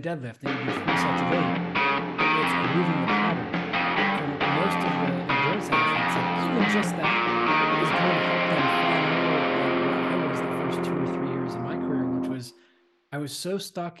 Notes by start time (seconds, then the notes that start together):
0.46 snare
0.68 snare
0.77 mid tom
0.87 F1 F2, kick, snare, open hi-hat
1.31 snare, open hi-hat
1.55 F1 F2
1.75 C#2 C#3, kick, snare, open hi-hat
1.97 F1 F2
2.20 D#2 D#3, snare, open hi-hat
2.42 F1 F2, kick
2.63 kick, snare, open hi-hat
3.08 G#1 G#2, snare, open hi-hat
3.29 F1 F2
3.52 F1 F2, snare, open hi-hat
3.73 F1 F2, kick
3.96 G1 G2, snare, open hi-hat
4.18 F1 F2
4.40 F1 F2, kick, snare, open hi-hat
4.85 snare, open hi-hat
5.06 F1 F2
5.29 C#2 C#3, kick, snare, open hi-hat
5.51 F1 F2
5.72 D#2 D#3, snare, open hi-hat
5.95 F1 F2, kick
6.15 kick, snare, open hi-hat
6.59 G#1 G#2, snare, open hi-hat
6.81 F1 F2
7.03 A#1 A#2, snare
7.26 snare
7.48 D#2 D#3, snare
7.61 snare
7.72 snare
7.82 snare
7.91 F1 F2 C3 F3 G#3 C4 F4, kick, snare
8.57 F1 F2 C3 F3 G#3 C4 F4, kick, crash